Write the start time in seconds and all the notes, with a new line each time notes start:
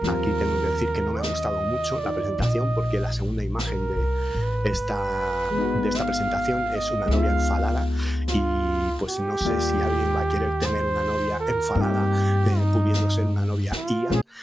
Already playing: A#4
0.01 D#2 F3 G3, brush sweep, snare
0.07 C4 F4
1.21 D#5, brush sweep, snare, hi-hat pedal
1.99 D5
2.06 D#4
2.39 A#1, brush sweep, snare
2.43 D#5
3.59 brush sweep, snare, hi-hat pedal
3.67 A#4
3.96 C2
4.34 A1
4.42 B4
4.73 G#1, brush sweep
5.50 G#3 B3
5.58 D#4 F#4
5.95 F5, brush sweep, snare, hi-hat pedal
6.76 D#5
7.06 C#2 G#3 B3
7.11 D#4 F5, brush sweep, snare
7.16 F4
8.28 F4, brush sweep, snare, hi-hat pedal
9.03 muted upright bass stroke
9.09 G4
9.41 D#2 G3, brush sweep
9.45 A#3 F4 D5
10.61 brush sweep, snare, hi-hat pedal
10.65 C5
11.40 A#4
11.75 G2 A#3 C4 D#4, brush sweep
11.81 G4
12.59 D#4
12.94 brush sweep, snare, hi-hat pedal
13.71 muted upright bass stroke, snare
13.77 F4
14.10 A#1 G#3 C4 C#4 F4, brush sweep, snare
14.15 G#4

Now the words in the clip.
Aquí tengo que decir que no me ha gustado mucho la presentación porque la segunda imagen de esta, de esta presentación es una novia enfadada y pues no sé si alguien va a querer tener una novia enfadada eh, pudiendo ser una novia IA,